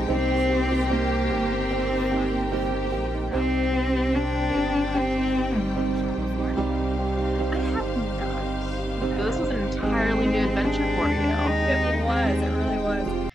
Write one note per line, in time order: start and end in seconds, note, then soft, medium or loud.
0.00 3.29 D#3 medium
0.00 0.11 G#3 medium
0.00 3.29 C5 medium
0.00 3.29 G5 medium
0.08 1.32 C2 loud
0.08 0.69 C3 medium
0.08 0.69 G3 medium
0.08 0.70 A#3 medium
0.08 0.88 C4 medium
0.08 0.93 C4 loud
0.08 0.69 D#4 medium
0.08 2.48 G4 loud
0.08 0.67 G4 medium
0.08 3.30 A#4 medium
0.49 1.29 G4 medium
0.68 0.89 A#3 soft
0.68 0.89 D#4 soft
0.68 0.89 G4 soft
0.89 1.10 C3 medium
0.89 1.10 G3 medium
0.89 1.10 A#3 medium
0.89 1.54 A#3 medium
0.89 1.69 C4 medium
0.89 1.09 D#4 medium
0.89 1.08 G4 medium
1.09 1.29 A#3 soft
1.09 1.31 D#4 soft
1.09 1.30 G4 medium
1.29 2.94 G1 medium
1.29 1.91 G3 medium
1.29 1.91 A#3 medium
1.29 1.90 D#4 medium
1.29 2.09 G4 medium
1.29 1.88 G4 medium
1.53 2.53 C4 medium
1.70 2.50 C4 medium
1.89 2.10 A#3 soft
1.89 2.11 D#4 soft
1.89 2.11 G4 medium
2.10 2.51 G3 medium
2.10 2.51 A#3 medium
2.10 2.52 D#4 medium
2.10 2.90 G4 medium
2.10 2.52 G4 medium
2.51 2.72 C3 medium
2.51 2.72 G3 medium
2.51 2.72 A#3 medium
2.51 3.31 C4 medium
2.51 2.72 D#4 medium
2.51 3.29 G4 medium
2.51 2.70 G4 medium
2.71 3.14 A#3 soft
2.71 3.13 D#4 medium
2.71 3.11 G4 medium
2.92 3.30 A#1 medium
2.92 3.32 G4 medium
3.12 3.33 A#3 soft
3.12 3.33 D#4 medium
3.12 3.33 G4 medium
3.32 4.51 C2 loud
3.32 3.73 C3 medium
3.32 13.02 D#3 medium
3.32 3.71 G3 medium
3.32 4.12 C4 medium
3.32 3.73 C4 medium
3.32 4.16 C4 loud
3.32 3.74 D#4 medium
3.32 9.77 G4 medium
3.32 3.74 G4 medium
3.32 13.02 C5 medium
3.32 6.54 G5 medium
3.72 3.93 G3 medium
3.72 3.94 C4 medium
3.72 3.94 D#4 medium
3.72 4.93 G4 soft
3.72 3.92 G4 medium
3.93 4.14 C4 soft
3.93 4.15 D#4 soft
3.93 4.14 G4 soft
4.14 4.54 C3 medium
4.14 4.52 G3 medium
4.14 5.72 C4 medium
4.14 4.54 C4 medium
4.14 4.98 D4 loud
4.14 4.56 G4 medium
4.54 6.13 G1 medium
4.54 5.15 G3 medium
4.54 5.16 C4 medium
4.54 5.13 G4 medium
4.94 5.60 C4 loud
4.94 6.53 G4 medium
5.15 5.57 C4 soft
5.15 5.55 D#4 soft
5.15 5.54 G4 soft
5.55 6.18 G3 medium
5.55 5.75 C4 soft
5.55 5.76 D#4 soft
5.55 5.76 G4 soft
5.75 6.16 C3 medium
5.75 6.15 G3 medium
5.75 7.34 C4 medium
5.75 6.16 C4 medium
5.75 6.17 D#4 medium
5.75 6.18 G4 medium
6.16 6.55 A#1 medium
6.16 6.37 G3 medium
6.16 6.37 C4 medium
6.16 6.36 D#4 medium
6.16 6.35 G4 medium
6.36 6.56 C4 soft
6.36 6.57 D#4 soft
6.36 6.57 G4 medium
6.56 7.75 C2 loud
6.56 6.97 C3 medium
6.56 9.77 G3 medium
6.56 6.96 G3 medium
6.56 6.97 C4 medium
6.56 6.98 D#4 medium
6.56 6.99 G4 medium
6.56 9.78 F5 medium
6.97 7.18 G3 medium
6.97 7.18 C4 medium
6.97 7.18 D#4 medium
6.97 8.19 G4 medium
6.97 7.16 G4 medium
7.17 7.38 C4 soft
7.17 7.38 D#4 medium
7.17 7.38 G4 soft
7.38 7.79 C3 medium
7.38 7.77 G3 medium
7.38 8.97 C4 medium
7.38 7.78 C4 medium
7.38 7.80 D#4 medium
7.38 7.80 G4 medium
7.78 9.37 G1 medium
7.78 8.18 G3 medium
7.78 8.19 C4 medium
7.78 8.20 D#4 medium
7.78 8.21 G4 medium
8.19 8.40 G3 medium
8.19 8.40 C4 medium
8.19 8.40 D#4 medium
8.19 9.78 G4 medium
8.19 8.38 G4 medium
8.39 8.82 C4 soft
8.39 8.80 D#4 medium
8.39 8.78 G4 medium
8.80 9.00 C4 soft
8.80 9.01 D#4 soft
8.80 9.00 G4 soft
9.00 9.41 C3 medium
9.00 9.40 G3 medium
9.00 9.80 C4 medium
9.00 9.41 C4 medium
9.00 9.42 D#4 medium
9.00 9.42 G4 medium
9.41 9.79 G1 medium
9.41 9.61 G3 medium
9.41 9.62 C4 medium
9.41 9.61 D#4 medium
9.41 9.59 G4 medium
9.61 9.81 C4 soft
9.61 9.82 D#4 soft
9.61 9.81 G4 medium
9.82 11.00 G#1 loud
9.82 10.21 G#3 medium
9.82 10.22 G#3 medium
9.82 13.29 G#3 medium
9.82 10.22 C4 medium
9.82 10.66 C4 medium
9.82 10.23 D#4 medium
9.82 10.23 G4 medium
9.82 13.29 G5 medium
10.22 10.42 G#3 medium
10.22 10.63 G#3 soft
10.22 10.43 C4 medium
10.22 10.43 D#4 medium
10.22 10.41 G4 medium
10.43 10.62 C4 soft
10.43 10.64 D#4 soft
10.43 10.63 G4 soft
10.63 11.02 G#3 medium
10.63 11.43 G#3 medium
10.63 11.03 C4 medium
10.63 11.48 D4 medium
10.63 11.04 G4 medium
11.03 12.67 D#2 medium
11.03 11.42 G#3 medium
11.03 11.44 C4 medium
11.03 11.45 G4 medium
11.44 11.64 G#3 medium
11.44 12.24 G#3 medium
11.44 11.65 C4 soft
11.44 11.64 D#4 medium
11.44 12.06 D#4 loud
11.44 11.62 G4 medium
11.64 12.24 C4 soft
11.64 12.25 D#4 soft
11.64 12.25 G4 medium
12.08 12.63 C4 medium
12.24 12.63 G#3 medium
12.24 13.04 G#3 medium
12.24 12.64 C4 medium
12.24 12.66 D#4 medium
12.24 12.66 G4 medium
12.64 13.03 D#1 medium
12.64 12.85 G#3 soft
12.64 12.86 C4 medium
12.64 12.86 D#4 medium
12.64 12.84 G4 medium
12.85 13.05 C4 soft
12.85 13.07 D#4 medium
12.85 13.06 G4 medium
13.05 13.29 F1 loud
13.05 13.29 F3 medium
13.05 13.29 G#3 medium
13.05 13.29 C4 medium
13.05 13.29 F4 medium
13.05 13.29 G4 medium
13.05 13.29 C5 medium